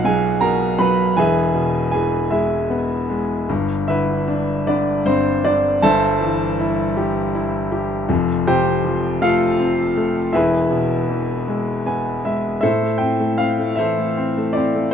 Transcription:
Already playing: B1 B2 F#3 D#4 F4 F#4 F5 F#5
0.05 F#3 G#4 G#5
0.41 B2 A#4 A#5
0.79 F#3 B4 B5
1.17 E1 E2 G#4 B4 E5 G#5
1.54 B2
1.91 E3 G#4 G#5
2.30 G#3 E4 G#4 E5
2.70 B3
3.09 G#3
3.49 G1 G2
3.88 D3 E4 B4 E5
4.28 D4
4.67 D3 D4 D5
5.05 G2 C4 C5
5.44 D3 D4 D5
5.82 G1 G2 A4 C5 E5 A5
6.21 E3
6.59 E4
6.97 G4
7.35 E4
7.72 G4
8.09 F1 F2
8.47 C3 G4 C5 G5
8.84 F3
9.21 A3 F4 A4 F5
9.60 C4
9.97 A3
10.33 E1 E2 E4 G#4 B4 E5
10.71 B2
11.09 E3
11.48 G#3
11.86 B3 G#5
12.25 G#3 E5
12.61 A2 A4 C5 E5
12.82 A3
12.98 C4 G5
13.20 A3
13.38 C4 F5
13.59 A3
13.76 E3 A4 C5 E5
13.98 A3
14.17 C4
14.37 A3
14.53 C4 D5
14.75 A3

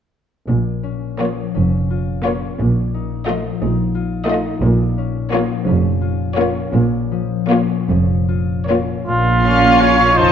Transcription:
0.48 A#1 A#2
0.83 C#4
1.19 F3 A#3 F4 C#5
1.54 F1 F2 C#4
1.90 F4
2.25 A#3 C#4 F4 C#5
2.59 A#1 A#2
2.94 D#4
3.27 F3 A3 F4 D#5
3.61 A#1 A#2 D#4
3.95 F4
4.27 A3 D#4 F4 D#5
4.62 A#1 A#2
4.98 C#4
5.32 F3 A#3 F4 C#5
5.67 F1 F2 C#4
6.02 F4
6.37 A#3 C#4 F4 C#5
6.73 A#1 A#2
7.12 F3
7.49 A#3 C#4 F4 C#5
7.89 F1 F2 F3
8.28 F4
8.68 A#3 C#4 F4 C#5
9.07 A#1 A#2 F4
9.44 C#4 F4 F5
9.81 F4 A#4 C#5
10.18 F1 F2 D#4 F4 C5 A5

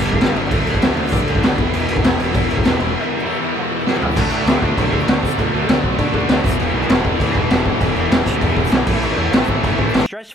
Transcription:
Already playing: G2 D3 G3 B3 D4
0.05 G1, crash
0.13 kick
0.20 G1 G2 D3 G3 B3 D4, snare, crash
0.36 G1 G2 D3 G3 B3 D4, crash
0.51 D2 D3 F#3 A3 D4, kick, crash
0.67 D2, crash
0.74 kick
0.82 D2 D3 F#3 A3 D4, snare, crash
0.96 D2 D3 F#3 A3 D4, crash
1.12 D2 D3 F#3 A3 D4, kick, crash
1.28 D2, crash
1.35 kick
1.43 D2 D3 F#3 A3 D4, snare, crash
1.57 E1 E2 B2 E3 G#3 B3 E4, kick, crash
1.73 E1 E2 B2 E3 G#3 B3 E4, crash
1.89 E1, crash
1.96 kick
2.03 E1 E2 B2 E3 G#3 B3 E4, snare, crash
2.18 E1 E2 B2 E3 G#3 B3 E4, crash
2.34 E1 E2 B2 E3 G#3 B3 E4, kick, crash
2.50 E1, crash
2.57 kick
2.65 E1 E2 B2 E3 G#3 B3 E4, snare, crash
2.80 E1 E2 B2 E3 G#3 B3 E4, crash
2.95 E2 B2 E3 G#3 B3 E4
3.25 E2 B2 E3 G#3 B3 E4
3.40 E2 B2 E3 G#3 B3 E4
3.54 E2 B2 E3 G#3 B3 E4
3.86 E2 B2 E3 G#3 B3 E4, snare
4.01 E2 B2 E3 G#3 B3 E4, floor tom
4.16 D2 D3 A3 D4 F#4, kick, crash
4.31 A2 D3 A3 D4 F#4
4.46 D2 D3 A3 D4 F#4, snare, crash
4.62 D2 D3 A3 D4 F#4, kick
4.77 B1 D3 A3 D4 F#4, kick, crash
4.92 D2 D3 A3 D4 F#4, kick
5.06 D2 D3 A3 D4 F#4, snare, crash
5.22 D3 A3 D4 F#4, kick
5.37 D2 D3 A3 D4 F#4, kick, crash
5.53 D2 D3 A3 D4 F#4
5.68 D2 D3 A3 D4 F#4, snare, crash
5.84 B1 D3 A3 D4 F#4, kick
5.99 D3 A3 D4 F#4, kick, crash
6.14 D2 D3 A3 D4 F#4, kick
6.29 D2 D3 A3 D4 F#4, snare, crash
6.44 E1 E2 B2 E3 G#3 B3 E4, kick
6.59 E1 E2 B2 E3 G#3 B3 E4, crash
6.74 B1 E2 B2 E3 G#3 B3 E4
6.89 E1 E2 B2 E3 G#3 B3 E4, snare, crash
7.05 E1 E2 B2 E3 G#3 B3 E4, kick
7.20 D2 E2 B2 E3 G#3 B3 E4, kick, crash
7.34 E1 E2 B2 E3 G#3 B3 E4, kick
7.50 E1 E2 B2 E3 G#3 B3 E4, snare, crash
7.65 E2 B2 E3 G#3 B3 E4, kick
7.81 E1 E2 B2 E3 G#3 B3 E4, kick, crash
7.95 E1 E2 B2 E3 G#3 B3 E4
8.10 E1 E2 B2 E3 G#3 B3 E4, snare, crash
8.26 D2 E2 B2 E3 G#3 B3 E4, kick
8.41 E2 B2 E3 G#3 B3 E4, kick, crash
8.57 E1 E2 B2 E3 G#3 B3 E4, kick
8.71 B1 E2 B2 E3 G#3 B3 E4, snare, crash
8.87 A1 A2 E3 A3 C#4 E4, kick, crash
9.02 A1 A2 E3 A3 C#4 E4, crash
9.18 E2 A2 E3 A3 C#4 E4
9.33 A1 A2 E3 A3 C#4 E4, snare, crash
9.48 A1 A2 E3 A3 C#4 E4, kick
9.63 F#1 A2 E3 A3 C#4 E4, kick, crash
9.78 A1 A2 E3 A3 C#4 E4, kick
9.94 A1 A2 E3 A3 C#4 E4, snare, crash

